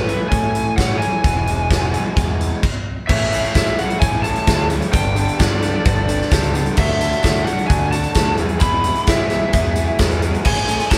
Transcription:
Already playing: A2 A3 C#4 E4 B4 C#5
0.07 A2 E3 A3 C#4 E4, closed hi-hat
0.28 A2 A3 G#5, kick, closed hi-hat
0.55 E3, closed hi-hat
0.75 A2 E3 A3 C#4 E4 F#5, kick, snare, closed hi-hat
0.99 E3 G#5, closed hi-hat
1.20 E2 B2 E3 G#3 B3 B4
1.24 E1 B3 E4, kick, closed hi-hat
1.47 G#3, closed hi-hat
1.71 B3, kick, snare, closed hi-hat
1.92 E2 B2 E3 G#3 B3 E4, closed hi-hat
2.16 E2 G#3, kick, closed hi-hat
2.40 E3, closed hi-hat
2.63 kick, crash
3.07 A1 A2 E3 G#3 A3 C#4 E4 A4 E5, kick, crash, tambourine
3.31 A2 E3 G#3 A3 C#4 E4, closed hi-hat, tambourine
3.44 closed hi-hat
3.53 A1 A2 E3 G#3 A3 C#4 E4 E5, kick, snare, closed hi-hat, tambourine
3.66 closed hi-hat
3.79 A2 E3 G#3 A3 C#4 E4 F#5, closed hi-hat
3.90 closed hi-hat
4.00 A1 A2 E3 G#3 A3 C#4 G#5, kick, closed hi-hat
4.04 E4
4.13 tambourine
4.23 A2 E3 G#3 A3 C#4 E4 A5, closed hi-hat, tambourine
4.35 closed hi-hat, tambourine
4.47 D2 A2 E3 G#3 A3 C#4 E4, kick, snare, closed hi-hat, tambourine
4.70 A2 E3 G#3 A3 C#4 E4, closed hi-hat, tambourine
4.82 closed hi-hat
4.91 G1 G2 D3 G3 B3 D4 A4 B4 G5, kick, closed hi-hat, tambourine
5.14 G2 D3 G3 B3 D4 A4, closed hi-hat, tambourine
5.28 closed hi-hat
5.37 G2 D3 G3 B3 D4 A4 D5, kick, snare, closed hi-hat, tambourine
5.60 G2 D3 G3 B3 D4 A4, snare, closed hi-hat
5.84 G1 G2 D3 G3 B3 D4 A4, kick, closed hi-hat
5.97 tambourine
6.06 G2 D3 G3 B3 D4 A4, closed hi-hat, tambourine
6.20 snare, tambourine
6.30 C#2 G2 D3 G3 B3 D4 A4, kick, snare, closed hi-hat, tambourine
6.43 closed hi-hat
6.53 G2 D3 G3 B3 D4 A4, closed hi-hat, tambourine
6.66 closed hi-hat
6.76 D2 D3 F#3 A3 D4 F#4 E5 F#5, kick, tambourine, crash
6.98 D3 F#3 A3 D4 F#4, closed hi-hat, tambourine
7.13 closed hi-hat
7.22 D2 D3 F#3 A3 D4 F#4 E5, kick, snare, closed hi-hat, tambourine
7.36 closed hi-hat
7.43 D3 F#3 A3 D4 F#4 F#5, closed hi-hat
7.59 closed hi-hat
7.67 D2 D3 F#3 A3 D4 F#4 G#5, kick, closed hi-hat
7.81 tambourine
7.91 D3 F#3 A3 D4 F#4 A5, closed hi-hat, tambourine
8.03 closed hi-hat, tambourine
8.14 D2 D3 F#3 A3 D4 F#4, kick, snare, closed hi-hat, tambourine
8.37 E2 B2 E3 G#3 B3 E4 G#4 B4 E5, closed hi-hat
8.49 closed hi-hat
8.59 E2 B2 E3 G#3 B3 G#4 B5, kick, closed hi-hat, tambourine
8.63 E4
8.83 E2 B2 E3 G#3 B3 G#4, closed hi-hat, tambourine
8.87 E4
8.95 closed hi-hat
9.05 E2 B2 E3 G#3 B3 G#4 E5, kick, snare, closed hi-hat, tambourine
9.10 E4
9.19 tambourine
9.29 E2 B2 E3 G#3 B3 E4 G#4, snare, closed hi-hat, tambourine
9.51 E2 B2 E3 G#3 B3 E4 G#4, kick, closed hi-hat, tambourine
9.65 tambourine
9.73 E2 B2 E3 G#3 B3 E4 G#4, closed hi-hat, tambourine
9.88 tambourine
9.98 E2 B2 E3 G#3 B3 E4 G#4, kick, snare, closed hi-hat, tambourine
10.11 closed hi-hat
10.20 E2 B2 E3 G#3 B3 E4 G#4, closed hi-hat, tambourine
10.34 closed hi-hat
10.43 A1 A2 E3 A3 C#4 E4 G#4 A4 C#5 G#5, kick, tambourine, crash
10.67 A2 E3 A3 C#4 E4 G#4, closed hi-hat, tambourine
10.80 closed hi-hat
10.90 A1 A2 E3 A3 C#4 E4 G#4 A5, kick, snare, closed hi-hat, tambourine

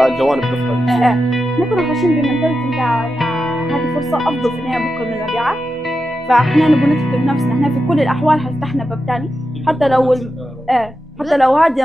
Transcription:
Already playing: E3 B3 B4
0.00 E4
0.43 B2 B4
0.88 B3
1.32 B4
1.79 D#4
2.24 B4
2.72 D#4
3.20 E3 B4
3.69 B3
4.20 B4
4.73 E4
5.28 B4
5.85 E4
6.39 B2
6.43 D#3 F#3
6.51 B3 D#4
6.58 B4

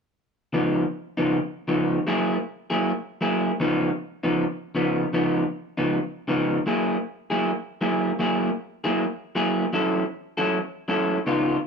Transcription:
0.53 C#3 F3 B3 D#4
1.17 C#3 F3 B3 D#4
1.68 C#3 F3 B3 D#4
2.07 F#3 A#3 E4 G#4
2.70 F#3 A#3 E4 G#4
3.21 F#3 A#3 E4 G#4
3.60 C#3 F3 B3 D#4
4.23 C#3 F3 B3 D#4
4.75 C#3 F3 B3 D#4
5.13 C#3 F3 B3 D#4
5.77 C#3 F3 B3 D#4
6.28 C#3 F3 B3 D#4
6.66 F#3 A#3 E4 G#4
7.30 F#3 A#3 E4 G#4
7.81 F#3 A#3 E4 G#4
8.19 F#3 A#3 E4 G#4
8.84 F#3 A#3 E4 G#4
9.35 F#3 A#3 E4 G#4
9.73 F#3 C#4 E4 A4
10.37 F#3 C#4 E4 A4
10.88 F#3 C#4 E4 A4
11.26 C#3 B3 D#4 F4

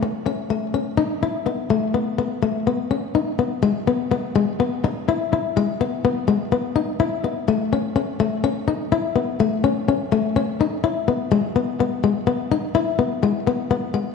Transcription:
0.03 muted steel-string acoustic guitar stroke
0.26 C#4
0.50 A3
0.74 C#4
0.98 D#4
1.23 E4
1.46 B3
1.70 A3
1.94 B3
2.18 B3
2.43 A3
2.67 B3
2.91 C#4
3.15 D#4
3.39 B3
3.63 G#3
3.88 B3
4.11 B3
4.36 G#3
4.60 B3
4.84 muted steel-string acoustic guitar stroke
5.09 E4
5.33 E4
5.57 G#3
5.81 B3
6.05 B3
6.28 G#3
6.52 B3
6.76 D#4
7.00 E4
7.24 B3
7.48 A3
7.73 C#4
7.96 C#4
8.20 A3
8.44 C#4
8.68 D#4
8.92 E4
9.16 B3
9.40 A3
9.64 C#4
9.88 C#4
10.12 A3
10.36 C#4
10.61 D#4
10.84 E4
11.08 B3
11.32 G#3
11.56 B3
11.80 B3
12.04 G#3
12.27 B3
12.52 D#4
12.75 E4
12.99 B3
13.23 G#3
13.47 B3
13.71 B3
13.94 G#3

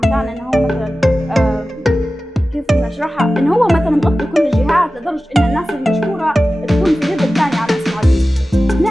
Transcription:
0.02 C2 E3 A3 C4 A4 E5, kick
0.52 C2 E3 A3 C4 A4 D5
0.70 cross-stick
1.03 C2 E3 A3 C4 A4 C5, kick, cross-stick
1.36 C2 E3 A3 C4 A4 C5, kick
1.86 C2 E3 A3 C4 A4 A#4, kick, cross-stick
2.36 kick
2.69 F3 A3 D4 A4 D5, kick
3.19 F3 A3 D4 A4 F5
3.36 cross-stick
3.69 F3 A3 D4 A4 E5, kick, cross-stick
4.02 F3 A3 D4 A4, kick
4.19 cross-stick
4.36 D5
4.53 F3 A3 D4 A4, kick
4.69 cross-stick
5.36 F3 A3 D4 A4 F5, kick
5.69 cross-stick
5.86 F3 A3 D4 A4 E5
6.03 cross-stick
6.36 F3 A3 D4 A4 D5, kick
6.69 F3 A3 D4 A4, kick, snare
6.86 snare
7.03 snare
7.19 F3 A3 D4 A4, snare
7.36 snare
7.53 snare
7.69 A4, snare
7.86 snare
8.02 C2 G3 C4 E4 C5, kick, crash, shaker
8.19 shaker
8.36 closed hi-hat, shaker
8.52 A1 G3 C4 E4 C5, shaker
8.69 cross-stick, shaker
8.86 shaker

